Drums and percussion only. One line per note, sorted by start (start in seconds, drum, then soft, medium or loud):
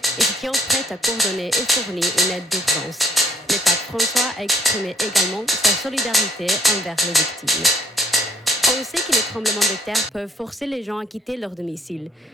0.04 maracas medium
0.21 maracas medium
0.54 maracas medium
0.70 maracas medium
1.04 maracas medium
1.20 maracas medium
1.52 maracas medium
1.69 maracas medium
2.02 maracas soft
2.18 maracas medium
2.52 maracas soft
2.68 maracas medium
3.01 maracas medium
3.17 maracas medium
3.49 maracas medium
3.66 maracas medium
3.99 maracas medium
4.16 maracas medium
4.49 maracas medium
4.65 maracas medium
4.99 maracas medium
5.16 maracas medium
5.48 maracas medium
5.64 maracas medium
5.98 maracas medium
6.14 maracas medium
6.49 maracas medium
6.65 maracas medium
6.98 maracas medium
7.15 maracas medium
7.48 maracas medium
7.65 maracas medium
7.98 maracas medium
8.13 maracas medium
8.47 maracas medium
8.63 maracas medium
8.96 maracas medium
9.12 maracas medium
9.46 maracas medium
9.61 maracas medium
9.95 maracas medium